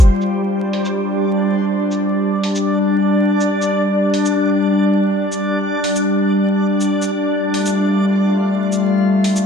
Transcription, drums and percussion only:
0.00 shaker medium
0.21 shaker soft
0.73 open hi-hat medium
0.85 shaker medium
1.91 shaker soft
2.43 open hi-hat medium
2.55 shaker medium
3.41 shaker medium
3.62 shaker soft
4.14 open hi-hat medium
4.26 shaker medium
5.32 shaker soft
5.84 open hi-hat medium
5.96 shaker medium
6.81 shaker soft
7.02 shaker soft
7.54 open hi-hat medium
7.66 shaker medium
8.72 shaker medium
9.24 open hi-hat medium
9.36 shaker medium

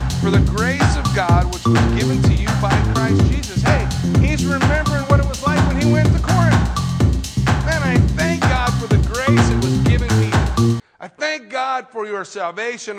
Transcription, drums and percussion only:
0.10 open hi-hat loud
0.10 ride medium
0.10 cabasa medium
0.23 cabasa soft
0.34 kick loud
0.34 closed hi-hat medium
0.34 cabasa soft
0.47 closed hi-hat medium
0.47 cabasa soft
0.58 open hi-hat loud
0.58 ride medium
0.58 cabasa medium
0.70 closed hi-hat soft
0.70 cabasa soft
0.81 kick loud
0.81 clap loud
0.81 closed hi-hat medium
0.81 cabasa soft
0.94 closed hi-hat soft
0.94 cabasa soft
1.05 open hi-hat loud
1.05 ride medium
1.05 cabasa medium
1.05 high woodblock medium
1.18 closed hi-hat soft
1.18 cabasa soft
1.29 kick loud
1.29 closed hi-hat medium
1.29 cabasa soft
1.42 closed hi-hat medium
1.42 cabasa soft
1.53 open hi-hat loud
1.53 ride medium
1.53 cabasa medium
1.65 closed hi-hat soft
1.65 cabasa soft
1.65 high woodblock medium
1.76 kick loud
1.76 clap loud
1.76 closed hi-hat medium
1.76 cabasa soft
1.89 closed hi-hat soft
1.89 cabasa soft
2.00 open hi-hat loud
2.00 ride medium
2.00 cabasa medium
2.13 closed hi-hat soft
2.13 cabasa soft
2.24 kick loud
2.24 closed hi-hat medium
2.24 cabasa soft
2.37 closed hi-hat medium
2.37 cabasa soft
2.48 clap medium
2.48 open hi-hat loud
2.48 ride medium
2.48 cabasa medium
2.61 closed hi-hat soft
2.61 cabasa soft
2.71 kick loud
2.71 clap loud
2.71 closed hi-hat medium
2.71 cabasa soft
2.84 closed hi-hat soft
2.84 cabasa soft
2.95 open hi-hat loud
2.95 ride medium
2.95 cabasa medium
2.95 high woodblock medium
3.08 closed hi-hat soft
3.08 cabasa soft
3.19 kick loud
3.19 closed hi-hat medium
3.19 cabasa soft
3.32 closed hi-hat medium
3.32 cabasa soft
3.43 open hi-hat loud
3.43 ride medium
3.43 cabasa medium
3.56 cabasa soft
3.67 kick loud
3.67 clap loud
3.67 closed hi-hat medium
3.67 cabasa soft
3.80 closed hi-hat medium
3.80 cabasa soft
3.91 open hi-hat medium
3.91 ride medium
3.91 cabasa medium
4.04 cabasa soft
4.15 kick loud
4.15 closed hi-hat medium
4.15 cabasa soft
4.28 closed hi-hat medium
4.28 cabasa soft
4.39 open hi-hat loud
4.39 ride medium
4.39 cabasa medium
4.51 closed hi-hat soft
4.51 cabasa soft
4.62 kick loud
4.62 clap loud
4.62 closed hi-hat medium
4.62 cabasa soft
4.75 closed hi-hat medium
4.75 cabasa soft
4.86 open hi-hat medium
4.86 ride medium
4.86 cabasa medium
4.86 high woodblock medium
4.99 closed hi-hat soft
4.99 cabasa soft
5.10 kick loud
5.10 closed hi-hat medium
5.10 cabasa soft
5.23 closed hi-hat medium
5.23 cabasa soft
5.34 open hi-hat loud
5.34 ride medium
5.34 cabasa medium
5.46 cabasa soft
5.46 high woodblock medium
5.57 kick loud
5.57 clap loud
5.57 closed hi-hat medium
5.57 cabasa soft
5.70 closed hi-hat medium
5.70 cabasa soft
5.81 open hi-hat medium
5.81 ride medium
5.81 cabasa medium
5.94 cabasa soft
6.05 kick loud
6.05 closed hi-hat medium
6.05 cabasa soft
6.18 closed hi-hat medium
6.18 cabasa soft
6.29 clap medium
6.29 open hi-hat loud
6.29 ride medium
6.29 cabasa medium
6.42 closed hi-hat soft
6.42 cabasa soft
6.52 kick loud
6.52 clap loud
6.52 closed hi-hat medium
6.52 cabasa soft
6.65 closed hi-hat medium
6.65 cabasa soft
6.76 open hi-hat medium
6.76 ride medium
6.76 cabasa medium
6.76 high woodblock medium
6.89 closed hi-hat soft
6.89 cabasa soft
7.00 kick loud
7.00 closed hi-hat medium
7.00 cabasa soft
7.13 closed hi-hat medium
7.13 cabasa soft
7.24 open hi-hat loud
7.24 ride medium
7.24 cabasa medium
7.37 cabasa soft
7.48 kick loud
7.48 clap loud
7.48 closed hi-hat medium
7.48 cabasa soft
7.61 closed hi-hat medium
7.61 cabasa soft
7.72 open hi-hat medium
7.72 ride medium
7.72 cabasa medium
7.85 cabasa soft
7.95 kick loud
7.95 closed hi-hat medium
7.95 cabasa soft
8.08 closed hi-hat medium
8.08 cabasa soft
8.19 open hi-hat loud
8.19 ride medium
8.19 cabasa medium
8.32 closed hi-hat soft
8.32 cabasa soft
8.43 kick loud
8.43 clap loud
8.43 closed hi-hat medium
8.43 cabasa soft
8.56 closed hi-hat medium
8.56 cabasa soft
8.67 open hi-hat medium
8.67 ride medium
8.67 cabasa medium
8.67 high woodblock medium
8.80 closed hi-hat soft
8.80 cabasa soft
8.91 kick loud
8.91 closed hi-hat medium
8.91 cabasa soft
9.03 closed hi-hat medium
9.03 cabasa soft
9.14 open hi-hat loud
9.14 ride medium
9.14 cabasa medium
9.27 closed hi-hat soft
9.27 cabasa soft
9.27 high woodblock medium
9.38 kick loud
9.38 clap loud
9.38 closed hi-hat medium
9.38 cabasa soft
9.51 closed hi-hat medium
9.51 cabasa soft
9.62 open hi-hat medium
9.62 ride medium
9.62 cabasa medium
9.75 closed hi-hat soft
9.75 cabasa soft
9.86 kick loud
9.86 closed hi-hat medium
9.86 cabasa soft
9.99 closed hi-hat medium
9.99 cabasa soft
10.09 clap medium
10.09 open hi-hat loud
10.09 ride medium
10.09 cabasa medium
10.22 closed hi-hat soft
10.22 cabasa soft
10.33 kick loud
10.33 clap loud
10.33 closed hi-hat medium
10.33 cabasa soft
10.46 closed hi-hat medium
10.46 cabasa soft
10.57 open hi-hat medium
10.57 ride medium
10.57 cabasa medium
10.57 high woodblock medium
10.70 closed hi-hat soft
10.70 cabasa soft

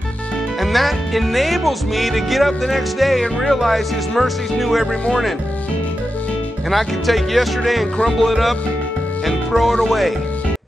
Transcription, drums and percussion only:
0.01 bombo low medium
0.01 high timbale medium
0.01 long guiro medium
0.17 high conga soft
0.32 bombo rim medium
0.32 high conga medium
0.32 high timbale medium
0.32 short guiro medium
0.46 high conga medium
0.46 high timbale medium
0.46 short guiro medium
0.61 bombo low medium
0.61 high conga soft
0.61 high timbale medium
0.61 long guiro medium
0.92 bombo low medium
0.92 bombo rim medium
0.92 high conga medium
0.92 high timbale medium
0.92 low timbale medium
0.92 short guiro medium
1.07 high conga medium
1.07 high timbale medium
1.07 short guiro medium
1.21 bombo low medium
1.21 high timbale medium
1.21 long guiro medium
1.37 high conga soft
1.50 bombo rim medium
1.50 high conga loud
1.50 high timbale medium
1.50 short guiro medium
1.65 high conga medium
1.65 high timbale medium
1.65 short guiro medium
1.80 bombo low medium
1.80 high conga soft
1.80 high timbale medium
1.80 long guiro medium
1.90 high timbale medium
2.10 bombo low medium
2.10 bombo rim medium
2.10 high conga medium
2.10 low conga medium
2.10 short guiro medium
2.21 low timbale medium
2.25 high conga medium
2.25 short guiro medium
2.30 low timbale medium
2.40 cowbell loud
2.40 high conga soft
2.40 low conga medium
2.40 long guiro medium
2.70 high conga loud
2.70 short guiro medium
2.85 high conga medium
2.85 short guiro medium
3.01 cowbell medium
3.01 high conga soft
3.01 low conga medium
3.01 long guiro medium
3.31 high conga medium
3.31 low conga medium
3.31 low timbale medium
3.31 short guiro medium
3.46 short guiro medium
3.61 cowbell loud
3.61 high conga soft
3.61 long guiro medium
3.91 high conga loud
3.91 short guiro medium
4.06 short guiro medium
4.20 cowbell medium
4.20 high conga soft
4.20 low conga medium
4.20 long guiro medium
4.49 high conga medium
4.49 short guiro medium
4.65 short guiro medium
4.79 cowbell loud
4.79 high conga soft
4.79 low conga medium
4.79 long guiro medium
5.08 high conga loud
5.08 short guiro medium
5.25 short guiro medium
5.39 cowbell medium
5.39 high conga soft
5.39 low conga medium
5.39 long guiro medium
5.68 high conga medium
5.68 low conga medium
5.68 low timbale medium
5.68 short guiro medium
5.84 short guiro medium
5.98 cowbell loud
5.98 high conga soft
5.98 long guiro medium
6.28 high conga medium
6.28 short guiro medium
6.43 short guiro medium
6.57 cowbell medium
6.57 high conga soft
6.57 low conga medium
6.57 long guiro medium
6.87 high conga medium
6.87 low conga medium
6.87 low timbale medium
6.87 short guiro medium
7.02 short guiro medium
7.16 bombo low medium
7.16 bombo rim medium
7.16 cowbell loud
7.16 high conga soft
7.16 long guiro medium
7.46 bombo rim medium
7.46 high conga loud
7.46 short guiro medium
7.62 bombo rim medium
7.62 short guiro medium
7.77 bombo rim medium
7.77 cowbell medium
7.77 high conga soft
7.77 low conga medium
7.77 long guiro medium
8.06 bombo low medium
8.06 bombo rim medium
8.06 high conga medium
8.06 low conga medium
8.06 low timbale medium
8.06 short guiro medium
8.21 bombo rim medium
8.21 short guiro medium
8.35 bombo low medium
8.35 bombo rim medium
8.35 cowbell loud
8.35 high conga soft
8.35 long guiro medium
8.51 high conga medium
8.66 bombo rim medium
8.66 high conga loud
8.66 short guiro medium
8.81 bombo rim medium
8.81 short guiro medium
8.96 bombo rim medium
8.96 cowbell medium
8.96 high conga soft
8.96 low conga medium
8.96 long guiro medium
9.26 bombo low medium
9.26 bombo rim medium
9.26 high conga medium
9.26 low conga medium
9.26 short guiro medium
9.42 bombo rim medium
9.42 short guiro medium
9.56 bombo low medium
9.56 bombo rim medium
9.56 cowbell loud
9.56 high conga soft
9.56 long guiro medium
9.70 high conga medium
9.85 bombo rim medium
9.85 high conga loud
9.85 short guiro medium
10.00 bombo rim medium
10.00 high conga medium
10.00 short guiro medium
10.15 bombo rim medium
10.15 cowbell medium
10.15 high conga soft
10.15 low conga medium
10.15 long guiro medium
10.45 bombo low medium
10.45 bombo rim medium
10.45 high conga medium
10.45 short guiro medium

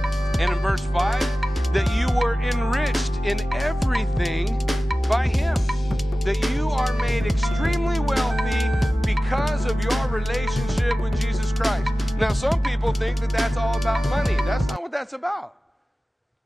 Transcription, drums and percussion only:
0.04 low woodblock medium
0.12 open hi-hat medium
0.34 kick loud
0.34 closed hi-hat medium
0.47 low woodblock medium
0.69 kick medium
0.78 closed hi-hat medium
0.99 closed hi-hat medium
1.13 closed hi-hat medium
1.21 snare loud
1.21 closed hi-hat medium
1.43 low woodblock medium
1.56 snare soft
1.56 closed hi-hat medium
1.65 closed hi-hat medium
1.78 kick medium
1.86 kick loud
1.86 open hi-hat medium
2.08 kick loud
2.08 closed hi-hat medium
2.21 low woodblock medium
2.51 closed hi-hat medium
2.73 closed hi-hat medium
2.86 closed hi-hat medium
2.95 snare loud
2.95 closed hi-hat medium
3.30 closed hi-hat medium
3.38 closed hi-hat medium
3.52 low woodblock medium
3.60 open hi-hat medium
3.82 kick loud
3.82 closed hi-hat medium
3.95 low woodblock medium
4.17 kick medium
4.25 closed hi-hat medium
4.47 closed hi-hat medium
4.60 closed hi-hat medium
4.69 snare loud
4.69 closed hi-hat medium
4.91 low woodblock medium
5.04 snare soft
5.04 closed hi-hat medium
5.12 closed hi-hat medium
5.26 kick medium
5.34 kick loud
5.34 open hi-hat loud
5.56 kick loud
5.56 closed hi-hat medium
5.56 crash medium
5.69 low woodblock medium
5.91 high conga medium
5.91 low conga medium
5.99 closed hi-hat medium
6.12 high bongo medium
6.21 closed hi-hat medium
6.34 closed hi-hat medium
6.43 snare loud
6.43 closed hi-hat medium
6.56 high conga medium
6.78 closed hi-hat medium
6.86 closed hi-hat medium
7.00 low woodblock medium
7.08 open hi-hat medium
7.08 high conga loud
7.21 low conga medium
7.30 kick loud
7.30 closed hi-hat medium
7.43 low woodblock medium
7.51 high bongo medium
7.65 kick medium
7.65 high conga loud
7.65 low conga loud
7.73 closed hi-hat medium
7.86 high bongo medium
7.95 closed hi-hat medium
8.08 closed hi-hat medium
8.17 snare loud
8.17 closed hi-hat medium
8.30 high conga medium
8.39 low woodblock medium
8.52 snare soft
8.52 closed hi-hat medium
8.60 closed hi-hat medium
8.73 kick medium
8.82 kick loud
8.82 open hi-hat medium
8.82 high conga loud
9.04 kick loud
9.04 closed hi-hat medium
9.17 low woodblock medium
9.38 high conga medium
9.38 low conga loud
9.47 closed hi-hat medium
9.60 high bongo medium
9.69 closed hi-hat medium
9.82 closed hi-hat medium
9.91 snare loud
9.91 closed hi-hat medium
10.03 high conga medium
10.26 closed hi-hat medium
10.34 closed hi-hat medium
10.47 low woodblock medium
10.56 open hi-hat medium
10.56 high conga loud
10.69 low conga loud
10.78 kick loud
10.78 closed hi-hat medium
10.91 low woodblock medium
10.99 high bongo medium
11.13 kick medium
11.13 high conga loud
11.13 low conga medium
11.21 closed hi-hat medium
11.34 high bongo medium
11.43 closed hi-hat medium
11.56 closed hi-hat medium
11.65 snare loud
11.65 closed hi-hat medium
11.78 high conga medium
11.86 low woodblock medium
12.00 snare soft
12.00 closed hi-hat medium
12.08 closed hi-hat medium
12.21 kick medium
12.30 kick loud
12.30 open hi-hat medium
12.30 high conga loud
12.52 kick loud
12.52 closed hi-hat medium
12.65 low woodblock medium
12.87 high conga medium
12.87 low conga medium
12.95 closed hi-hat medium
13.08 high bongo medium
13.17 closed hi-hat medium
13.30 closed hi-hat medium
13.39 snare loud
13.39 closed hi-hat medium
13.52 high conga medium
13.74 closed hi-hat medium
13.82 closed hi-hat medium
13.95 low woodblock medium
14.04 open hi-hat medium
14.04 high conga loud
14.17 low conga medium
14.25 kick loud
14.25 closed hi-hat medium
14.39 low woodblock medium
14.48 high bongo medium
14.60 kick medium
14.60 high conga medium
14.60 low conga medium
14.69 closed hi-hat medium

